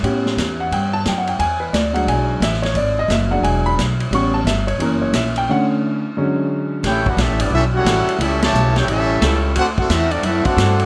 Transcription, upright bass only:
X:1
M:4/4
L:1/8
Q:"Swing" 1/4=176
K:Amix
V:1 name="Upright bass" clef=bass
A,,2 E,,2 G,,2 F,,2 | E,,2 D,,2 B,,,2 A,,,2 | ^G,,,2 F,,,2 E,,,2 B,,,2 | A,,,2 G,,,2 F,,,2 ^A,,,2 |
z8 | [K:A] A,,,2 (3_B,,, A,,, =G,,, =B,,,2 A,,, z | C,,2 B,,,2 A,,,2 C,,2 | D,,2 E,,2 F,, z =G,,2 |]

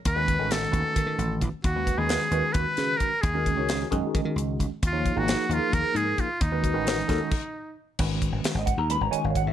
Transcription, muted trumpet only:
X:1
M:7/8
L:1/16
Q:1/4=132
K:Cblyd
V:1 name="Muted trumpet"
=B4 =A8 z2 | ^F3 ^G4- G =B4 ^A2 | A6 z8 | F3 G3 F2 B2 A2 F2 |
^D12 z2 | [K:B] z12 z2 |]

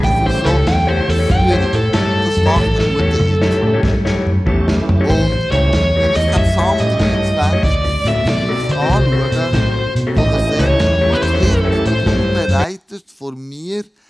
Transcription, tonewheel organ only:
X:1
M:4/4
L:1/8
Q:"Swing" 1/4=95
K:Amix
V:1 name="Tonewheel organ"
[G,A,CEG] z6 z | z3 [G,A,CEG] z2 [E,A,CEG]2 | z [G,A,CEG] z3 [G,A,CEG] z2 | z8 |
[E,A,CEG]4- [E,A,CEG] z3 |]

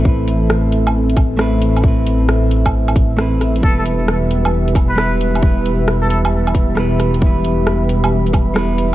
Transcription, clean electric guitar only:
X:1
M:4/4
L:1/8
Q:"Swing 16ths" 1/4=134
K:Am
V:1 name="Clean electric guitar"
[A,CEB]6 [A,CEB]2 | [A,CEB]6 [A,CEB]2 | [G,B,EB]6 [G,B,EB]2 | [G,B,EB]6 [G,B,EB]2 |
[G,B,EB]6 [G,B,EB]2 |]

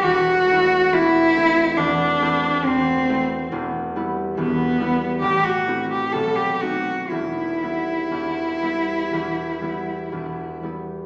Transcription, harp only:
X:1
M:4/4
L:1/8
Q:1/4=66
K:Em
V:1 name="Harp"
[E,,,E,,E] [A,CE] [E,,,E,,] [A,CE] [E,,,E,,] [A,CE] [E,,,E,,] [A,CE] | [E,,,E,,] [G,B,E] [E,,,E,,] [G,B,E] [A,,,A,,] [A,CE] [B,,,B,,] [A,C^D] | [E,,,E,,] [G,B,E] [E,,,E,,] [G,B,E] [E,,,E,,] [G,B,E] [E,,,E,,] [G,B,E] |]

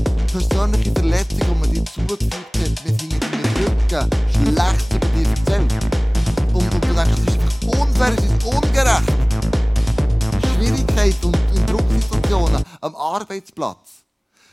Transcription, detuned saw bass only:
X:1
M:4/4
L:1/16
Q:1/4=133
K:Am
V:1 name="Detuned saw bass" clef=bass
z A,,, z A,,, z2 A,,, A,,, z A,, z G,,, z2 A,,, A,,, | z A,,, z A,,, z2 A,,, A,,, z A,, z A,,, z2 A,, A,,, | z A,,, z A,,, z2 A,,, A,,, z A,, z G,,, z2 A,,, A,,, | z A,,, z A,,, z2 A,,, A,,, z A,, z G,,, z2 A,,, A,,, |
z A,,, z A,,, z2 A,,, A,,, z A,, z G,,, z2 A,,, A,,, | z A,,, z A,,, z2 A,,, A,,, z A,, z A,,, z2 A,, A,,, | z A,,, z A,,, z2 A,,, A,,, z A,, z G,,, z2 A,,, A,,, |]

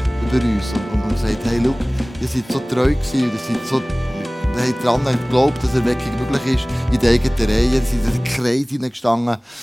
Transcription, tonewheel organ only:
X:1
M:4/4
L:1/8
Q:"Swing 16ths" 1/4=86
K:Ephr
V:1 name="Tonewheel organ"
[F,FAd]4- [F,FAd] z2 [F,FAd] | [E,B,Gd]4- [E,B,Gd] [E,B,Gd]2 [E,B,Gd] | [E,B,Gd]4- [E,B,Gd] [E,B,Gd]2 [E,B,Gd] |]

